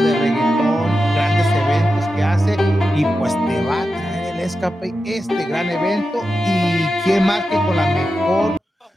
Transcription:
Already playing: cello A#2, viola D4, violin G4
0.13 viola D4, violin F4 F5
0.36 cello A#2, violin D#4 D#5
0.58 viola D4, violin D4 D5
0.80 cello G#2, viola D4, violin F4 F5
1.02 viola D4
1.25 cello G#2
1.47 viola D4
1.70 cello G#2
1.92 viola D4
2.14 cello G2
2.36 viola D#4
2.58 cello G2, violin G4 G5
2.80 viola D#4, violin F4 F5
3.02 cello F#2, viola A#3, violin E4 E5
3.25 viola A#3, violin D#4 D#5
3.47 cello F2, violin G4 G5
3.71 viola A3
3.93 cello F2, violin F4 F5
4.16 viola A3
4.39 cello F2
4.62 viola A3
4.85 cello A#2
5.29 viola D4, violin G4 G5
5.51 violin F4 F5
5.73 viola D4, violin D#4 D#5
5.96 violin D4 D5
6.18 cello G#2, violin F4 F5
6.63 viola D4
7.07 viola D4
7.50 cello G2, viola D#4, violin D#4 D#5
7.72 violin F4 F5
7.95 cello F#2, viola E4, violin F#4 F#5
8.17 violin E4 E5
8.39 cello F2, violin D4 D5, viola D#4

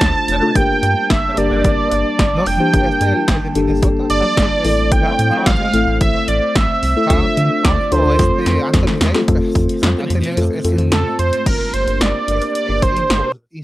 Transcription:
Already playing: glass harmonica A3 D4 F4 C5, analog synth lead A5
0.01 analog synth bass D2, kick, snare, closed hi-hat
0.28 analog synth bass F1, closed hi-hat
0.42 synth keys A3 D4 F4 A4
0.55 analog synth bass G1, glass harmonica G3 A#3 A5, synth keys A#3 D4 G4 A#4, analog synth lead G5, kick, closed hi-hat
0.83 analog synth bass G2, closed hi-hat
1.10 analog synth bass G1, analog synth lead E5, kick, snare, closed hi-hat
1.37 analog synth bass G1, synth keys A#3 D4 G4 A#4, analog synth lead D5, closed hi-hat
1.51 analog synth bass G1
1.64 analog synth bass G1, kick, closed hi-hat
1.92 analog synth bass G1, closed hi-hat
2.19 analog synth bass G1, kick, snare, closed hi-hat
2.46 analog synth bass F1, analog synth lead G5, open hi-hat
2.60 synth keys A#3 D4 G4 C5
2.74 analog synth bass G1, synth keys A#3 D4 G4 A#4, kick, closed hi-hat
3.01 analog synth bass G2, closed hi-hat
3.28 analog synth bass G1, kick, snare, closed hi-hat
3.55 analog synth bass G1, synth keys A#3 D4 G4 A4, closed hi-hat
3.69 analog synth bass G1
3.83 analog synth bass G1, kick, closed hi-hat
4.10 analog synth bass G1, analog synth lead D5, closed hi-hat
4.37 analog synth bass G1, kick, snare, closed hi-hat
4.64 analog synth bass A1, glass harmonica A3 C4 C5, synth keys A3 C4 E4 A4, open hi-hat
4.92 analog synth lead G5, kick, closed hi-hat
5.19 analog synth bass A2, closed hi-hat
5.46 analog synth bass A1, analog synth lead F5, kick, snare, closed hi-hat
5.73 analog synth bass A1, synth keys A3 C4 E4 A4, closed hi-hat
5.87 analog synth bass A1
6.01 analog synth bass A1, analog synth lead E5, kick, closed hi-hat
6.28 analog synth bass A1, analog synth lead D5, closed hi-hat
6.56 analog synth bass A1, analog synth lead E5, kick, snare, closed hi-hat
6.83 analog synth bass C2, open hi-hat
6.96 synth keys A3 C4 E4 A4, analog synth lead E5
7.10 analog synth bass D2, synth keys A3 D4 F4 A4, glass harmonica D4 F4, kick, closed hi-hat
7.37 analog synth bass D3, closed hi-hat
7.65 analog synth bass D2, analog synth lead D5, kick, snare, closed hi-hat
7.92 analog synth bass D2, synth keys A3 D4 F4 A4, analog synth lead C5, closed hi-hat
8.05 analog synth bass D2
8.19 analog synth bass F2, synth keys A3 C4 F4 A4, glass harmonica C4, kick, snare, closed hi-hat
8.46 analog synth bass F2, snare, closed hi-hat
8.74 analog synth bass F2, kick, snare, closed hi-hat
8.87 snare
9.01 analog synth bass E2, snare, closed hi-hat
9.14 synth keys A3 C4 F4 A4, snare
9.28 analog synth bass F2, glass harmonica A3 C4 F4 C5, synth keys A3 C4 F4 A4, kick, closed hi-hat
9.55 analog synth bass F2, kick, closed hi-hat
9.69 closed hi-hat
9.83 analog synth bass F2, snare, closed hi-hat
10.10 analog synth bass F2, closed hi-hat
10.24 closed hi-hat
10.37 analog synth bass F2, synth keys A3 C4 F4 A4, closed hi-hat
10.64 analog synth bass F2, synth keys A3 C4 F4 A4, closed hi-hat
10.78 analog synth bass F2, closed hi-hat
10.92 analog synth bass F2, analog synth lead A4, snare, closed hi-hat
11.19 analog synth bass F2, analog synth lead C5, closed hi-hat
11.33 closed hi-hat
11.46 analog synth bass G1, glass harmonica A#3 D4 G4 A#4, analog synth lead A#4, kick, closed hi-hat, crash
11.73 analog synth bass G1, analog synth lead C5, closed hi-hat
11.87 analog synth bass G1, closed hi-hat
12.01 analog synth bass G1, analog synth lead D5, snare, closed hi-hat
12.28 analog synth bass G1, closed hi-hat
12.42 closed hi-hat
12.55 analog synth lead D5, closed hi-hat
12.69 analog synth bass G1
12.82 analog synth bass G1, analog synth lead C5, kick, closed hi-hat
12.97 closed hi-hat
13.10 analog synth bass G1, snare, closed hi-hat

